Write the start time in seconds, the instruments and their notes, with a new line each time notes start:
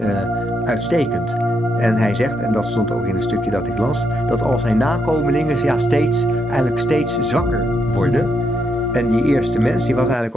Already playing: synth drone A#1 A#2, ambient pad A#3 F4 A#4, synth texture F5
7.37 impact
7.88 ambient pad C5
8.43 ambient pad G5